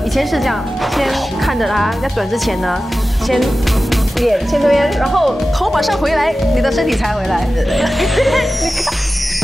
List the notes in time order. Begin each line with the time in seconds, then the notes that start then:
Already playing: B1 F#3 A3 C#4 D#4 G#4
0.11 G#1 F#5, kick, snare, hi-hat pedal, ride
0.32 F#3 A3 C#4 D#4 G#4 G#5, muted upright bass stroke, kick
0.44 F#1, kick, ride
0.65 F#5, snare
0.77 B1 G#5, kick, ride
0.98 snare
1.09 C#2 G#5, kick, hi-hat pedal, ride
1.31 F#3 A3 C#4 D#4 G#4 A5, ride
1.43 D#2, kick
1.65 G#5, snare
1.76 F#2 E3 A#3 C#4 D#4 G#4 A#5, kick, ride
2.09 G#2 G#5, kick, hi-hat pedal, ride
2.30 A#5, ride
2.42 E2 E3 A#3 C#4 D#4 G#4, kick, ride
2.64 G#5, muted upright bass stroke
2.76 D#2 A#5, kick, ride
3.10 C#2
3.20 snare
3.30 G3 A#3 C#4 D#4 A#4, snare
3.42 A#1, snare, hi-hat pedal
3.63 kick, crash
3.75 G#1 G#3 B3 D#4 F#4 A#4
4.07 B1, kick, hi-hat pedal, ride
4.29 muted upright bass stroke, ride
4.40 F#1, kick, ride
4.45 B5
4.61 G#3 B3 D#4 F4 B4, ride
4.65 A#5
4.73 C#2, kick, ride
4.78 G#5
4.98 F#5
5.06 A#1, kick, hi-hat pedal, ride
5.11 F5
5.27 G#3 B3 D#4 F4 A#4, ride
5.31 D#5
5.40 C#2, kick, ride
5.44 F5
5.65 D#5
5.72 F#2 G#3 C#4 D#4 E4 A#4, kick, ride
5.78 C#5
5.94 ride
6.00 E4
6.06 E2 G#4, kick, hi-hat pedal, ride
6.31 C#5
6.39 D#2, kick, ride
6.43 D#5
6.64 A#4
6.71 C#2 G#3 B3 D#4 F4 A#4, kick, ride
7.04 B1, kick, hi-hat pedal, ride
7.25 G#3 B3 D#4 F4 A#4, kick, ride
7.37 A#1, kick, hi-hat pedal
7.42 B4
7.49 G#1
7.60 F1 C#5
7.70 F#1, kick, ride
7.76 D#5
7.95 E5
8.03 G#1, kick, hi-hat pedal, ride
8.08 C#5
8.25 G#3 C#4 D#4 E4 A#4 D#5
8.36 A#1, kick, ride
8.42 E5
8.48 snare
8.59 F#5, snare